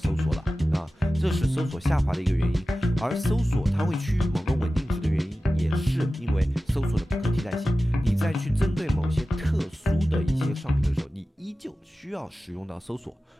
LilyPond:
<<
  \new Staff \with { instrumentName = "Clean electric guitar" } { \clef bass \time 4/4 \key ees \mixolydian \tempo 4 = 109 des16 ees8 f8 r8 g8 f8 ees8 des8 r16 | r16 f8 g16 f8 g16 f8 des8 ees16 des8 f8 | des16 ees8 f8 r8 g8 f8 ees8 des8 r16 | r16 f8 g16 f8 g16 f8 des8 ees16 des8 f8 |
des16 ees8 f8 r8 g8 f8 ees8 des8 r16 | }
  \new Staff \with { instrumentName = "Fingered electric bass" } { \clef bass \time 4/4 \key ees \mixolydian ees,8 r8 ees,16 r8 ees,8. c8 r16 des,8 r16 | bes,,8 r8 bes,,16 r8 bes,,8. g,8 r16 aes,,8 r16 | ees,8 r8 ees,16 r8 ees,8. c8 r16 des,8 r16 | bes,,8 r8 bes,,16 r8 bes,,8. g,8 r16 aes,,8 r16 |
ees,8 r8 ees,16 r8 ees,8. c8 r16 des,8 r16 | }
  \new DrumStaff \with { instrumentName = "Drums" } \drummode { \time 4/4 <hh bd>16 sn16 <hh bd sn>16 <bd sn>16 hh16 sn16 hh16 bd16 hh8 <hh bd>16 <hh sn>16 hh8 <hh bd>16 sn16 | <hh bd>8 <hh bd sn>16 <hh bd sn>16 hh16 sn16 hh16 hh16 hh8 <hh bd sn>16 hh16 hh8 <hh bd sn>16 <hh sn>16 | <hh bd>8 <hh bd sn>16 <bd sn>16 hh16 sn16 hh16 bd16 hh8 <hh bd>16 hh16 hh8 <hh bd>16 sn16 | <hh bd>8 <hh bd sn>16 <hh bd>16 hh16 sn16 hh16 <hh sn>16 hh8 <hh bd sn>16 <hh sn>16 hh8 <hh bd>16 <hh sn>16 |
<hh bd>8 <hh bd sn>16 <bd sn>16 hh16 sn16 hh16 bd16 hh8 <hh bd>16 hh16 hh8 <hh bd sn>16 sn16 | }
>>